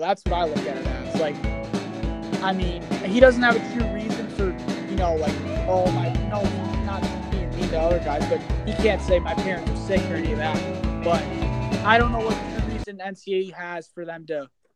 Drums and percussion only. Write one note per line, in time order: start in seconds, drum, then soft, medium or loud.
0.26 kick loud
0.26 snare soft
0.45 snare soft
0.56 snare loud
0.56 hi-hat pedal medium
0.74 snare soft
0.80 snare soft
0.85 kick loud
0.85 snare soft
1.04 snare soft
1.15 snare loud
1.15 hi-hat pedal medium
1.33 snare soft
1.44 kick loud
1.44 snare soft
1.63 snare soft
1.74 snare loud
1.74 hi-hat pedal medium
1.92 snare soft
2.03 kick loud
2.03 snare soft
2.22 snare soft
2.33 snare loud
2.33 hi-hat pedal medium
2.51 snare soft
2.62 kick loud
2.62 snare soft
2.81 snare soft
2.91 snare loud
2.91 hi-hat pedal medium
3.10 snare soft
3.15 snare soft
3.21 kick loud
3.21 snare soft
3.30 snare soft
3.40 snare soft
3.50 snare loud
3.50 hi-hat pedal medium
3.69 snare soft
3.80 kick loud
3.80 snare soft
3.99 snare soft
4.10 snare loud
4.10 hi-hat pedal medium
4.28 snare soft
4.34 snare soft
4.39 kick loud
4.39 snare soft
4.58 snare soft
4.68 snare loud
4.68 hi-hat pedal medium
4.87 snare soft
4.97 kick loud
4.97 snare soft
5.16 snare soft
5.22 snare soft
5.27 snare loud
5.27 hi-hat pedal medium
5.45 snare soft
5.51 snare soft
5.56 kick loud
5.56 snare soft
5.75 snare soft
5.85 snare loud
5.85 hi-hat pedal medium
6.04 snare soft
6.15 kick loud
6.15 snare soft
6.34 snare soft
6.39 snare soft
6.44 snare loud
6.44 hi-hat pedal medium
6.63 snare soft
6.68 snare soft
6.73 kick loud
6.73 snare soft
6.83 snare soft
6.92 snare soft
7.02 snare loud
7.02 hi-hat pedal medium
7.21 snare soft
7.32 kick loud
7.32 snare soft
7.51 snare soft
7.56 snare soft
7.61 snare loud
7.61 hi-hat pedal medium
7.80 snare soft
7.91 kick loud
7.91 snare soft
8.00 snare soft
8.10 snare soft
8.20 snare loud
8.20 hi-hat pedal loud
8.39 snare soft
8.50 kick loud
8.50 snare soft
8.68 snare soft
8.74 snare soft
8.79 snare loud
8.79 hi-hat pedal medium
8.98 snare soft
9.08 kick loud
9.08 snare soft
9.27 snare soft
9.37 snare loud
9.37 hi-hat pedal medium
9.56 snare soft
9.67 kick loud
9.67 snare soft
9.85 snare soft
9.90 snare soft
9.96 snare loud
9.96 hi-hat pedal medium
10.14 snare soft
10.25 kick loud
10.25 snare soft
10.34 snare soft
10.44 snare soft
10.54 snare loud
10.54 hi-hat pedal medium
10.73 snare soft
10.84 kick loud
10.84 snare soft
11.02 snare soft
11.08 snare soft
11.13 snare loud
11.13 hi-hat pedal medium
11.32 snare soft
11.37 snare soft
11.42 kick loud
11.42 snare soft
11.51 snare soft
11.61 snare soft
11.72 snare loud
11.72 hi-hat pedal medium
11.90 snare soft
12.01 kick loud
12.01 snare soft
12.19 snare soft
12.24 snare soft
12.29 snare loud
12.29 hi-hat pedal medium
12.48 snare soft
12.54 snare soft
12.59 kick loud
12.59 snare soft
12.68 snare soft
12.78 snare soft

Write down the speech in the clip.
That's what I look at it as. Like, I mean, he doesn't have a true reason for, you know, like, oh my, no, not being mean to other guys, but he can't say my parents are sick or any of that. But I don't know what true reason NCAA has for them to